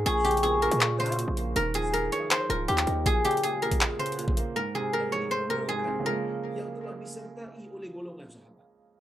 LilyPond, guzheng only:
\new Staff \with { instrumentName = "Guzheng" } { \time 4/4 \key bes \dorian \tempo 4 = 160 aes'8 g'8 aes'8 bes'4 c''4. | bes'8 aes'8 bes'8 des''8 c''8 bes'8 g'8 r8 | aes'8 g'8 aes'8 bes'4 c''4. | bes'8 aes'8 bes'8 des''8 c''8 bes'8 aes'8 r8 |
bes'2. r4 | r1 | }